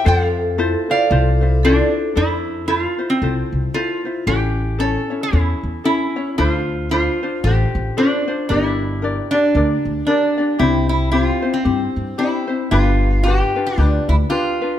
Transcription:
Already playing: C5
0.05 F2 F4 A4 C5 F5
0.58 E4 F4 A4 C5
0.90 E4 F4 C5 D5 F5
1.10 C2 E4 F4 A4 C5
1.41 E4 F4 C5
1.63 D4 E4 F4 A4 C5
2.15 F2 E4 A4 C5
2.68 E4 F4 A4 C5
2.79 F4
2.98 E4 F4 C5
3.10 C4
3.22 C2 E4 F4 A4 C5
3.52 C2
3.74 E4 F4 A4 C5
4.05 E4 F4 C5
4.27 A1 C#4 E4 G4 A4 C#5
4.79 C#4 E4 A4 C#5
5.10 C#4 E4 C#5
5.23 E4
5.32 E2 C#4 E4 A4 C#5
5.63 E2
5.84 C#4 E4 A4 C#5
6.16 C#4 E4 C#5
6.38 D2 D4 E4 F4 A4 C5
6.49 F4
6.91 D4 F4 A4 C5
7.23 D4 F4 C5
7.44 A1 D4 F4 G4 A4 C5
7.75 A1
7.97 D4 F4 A4 C5
8.28 D4 F4 C5
8.49 G1 D4 D#4 G4 A#4 D5
8.66 E4
9.02 D4 G4 A#4 D5
9.31 D4 G4 D5
9.55 D2 D4 G4 A#4 D5
9.85 D2
10.07 D4 G4 A#4 D5
10.38 D4 G4 D5
10.59 C2 C4 E4 G4 C5
10.89 E4
11.12 C4 E4 G4 C5
11.23 F4
11.42 C4 E4 C5
11.54 C4
11.65 G2 C4 E4 G4 C5
11.96 G2
12.18 C4 E4 G4 C5
12.47 C4 E4 C5
12.71 G1 D4 F4 G4 B4
13.23 D4 F4 F#4 G4
13.28 B4
13.40 G4
13.56 D4 F4 B4
13.66 D4
13.78 D2 D4 F4 G4 B4
14.08 D2 E4
14.29 D4 F4 G4 B4
14.62 D4 F4 B4

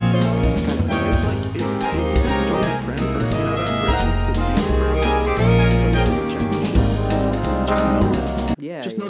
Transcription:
Already playing: A#1 C#4 G#4 C5
0.12 G#3 C#4 F4 C5
0.20 A#3 C#4 G#4 C5, snare, hi-hat pedal, ride
0.24 G#3 F4 A#4
0.43 E3 A#3 C#4 D#4 A#4, kick, ride
0.55 D#2 D#3 G3 C#4 E4, snare
0.68 snare
0.79 floor tom
0.88 D#3 G3 C#4 E4 C#5 D#5 E5 G5, snare, hi-hat pedal
1.12 kick, crash
1.22 G#1 G#3 C4 G4 A#4
1.58 D#3 G#3 A#3 C4 G4 A#4, hi-hat pedal, ride
1.80 A#4 C5 G5 G#5, muted upright bass stroke, ride
1.85 G3 C4 D#4 A#4
1.92 D#2 G#3 C4 G4 A#4
1.97 A#3 D#4 G4 C5
2.16 kick, ride
2.20 A#3 D#4 G4 C#5
2.26 C#2 G#3 C4 G4 A#4 C5 G5 A#5, hi-hat pedal
2.50 E3 A#3 C4 D#4 G4 G#4 A#4 D#5
2.61 C2 C3 G#3 A#3 E4 A#4 C5 E5 G#5, ride
2.96 C3 G#3 A#3 D#4 E4 A#4, hi-hat pedal, ride
3.19 A#1 A#3 D#4 F#4 C#5, ride
3.30 G#1 C3 G#3 A#3 E4 G#4 D#5, ride
3.34 A#3 E4
3.55 A#3 G#4 D#5 E5
3.66 C3 G#3 A#3 E4, hi-hat pedal, ride
3.87 D#4 G#4 A#4 C5 D#5 G5 A#5, kick
3.91 F#5
4.00 F1 F3 A#3 D#4 G#4, ride
4.34 F3 G#3 A#3 C4 D#4 F4 G#4, hi-hat pedal, ride
4.57 D#2 D#3 C4 G4 G#4, snare, ride
4.67 C2 F3 A#3 D#4 G#4
4.93 G#3 D#4 G4 A#4
5.02 D#3 F3 G3 A#3 C4 D#4 G#4 A#4 D#5 G5 G#5, hi-hat pedal, ride
5.25 D#3 G#3 C4 G4, ride
5.36 A#1 A#2 F3 G#3 C#4 F4 A#4, ride
5.40 C#4
5.59 A#4 C#5 F5 G#5
5.70 A#2 F3 G#3 C#4, hi-hat pedal, ride
5.93 F3 A#3 C#4 G#4 A#4 C#5 D#5 G5, ride
6.05 D#2 D#3 A#3 C#4 G4, ride
6.09 D#3 A#3 C#4 G4
6.39 G1 D#3 A#3 C#4 G4, hi-hat pedal
6.51 snare
6.62 D#3 G3 G#3 C4 G4, snare
6.73 G#1 G#2 C3 D#3 G3 A#3 C4 D#4, kick, crash
6.95 D#3 G3 G#3 C4
7.09 G#2 G3 C4 D#4, hi-hat pedal, ride
7.31 G#3 C4 D#4 F4, ride
7.43 C2 G#2 G3 C4 D#4, ride
7.66 G3 G#3 C4 D#4
7.77 G#2 G3 C4 D#4, hi-hat pedal, ride
8.00 G2 D#3 F#3 G3 G#3 A#3 C4 F#4, ride
8.12 C2 C3 D#3 F#3 A#3 D#4, ride
8.25 snare
8.37 snare
8.47 C3 F#3 A#3 D#4, hi-hat pedal, ride

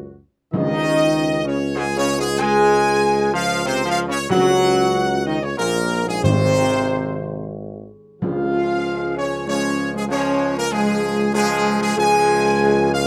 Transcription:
Already playing: C#2 F#2 F#3 F#4
0.53 C#2 C#3 D#3 D#4 D#5
1.44 C#3 C#4 C#5
1.75 G#2 G#3 G#4
1.96 C#3 C#4 C#5
2.17 G#2 G#3 G#4
2.40 G#3 G#4 G#5
3.33 F3 F4 F5
3.65 C3 C4 C5
3.86 F3 F4 F5
4.08 C#3 C#4 C#5
4.30 C#2 C#3 F#3 F#4 F#5
5.26 D#3 D#4 D#5
5.41 C#3 C#4 C#5
5.57 A#1 A#2 A#3 A#4
6.06 G#2 G#3 G#4
6.22 G#1 G#2 C3 C4 C5
8.21 C#2 C#3 F3 G#3 F4 F5
9.16 C#4 C#5
9.47 F3 G#3 C#4 C#5
9.95 G#3 G#4
10.09 F3 G#3 C#4 C#5
10.57 A#3 A#4
10.71 F3 G#3 G#4
11.33 F3 G#3 G#4
11.80 G#3 G#4
11.96 C#2 F3 G#3 G#4 G#5
12.91 F4 F5

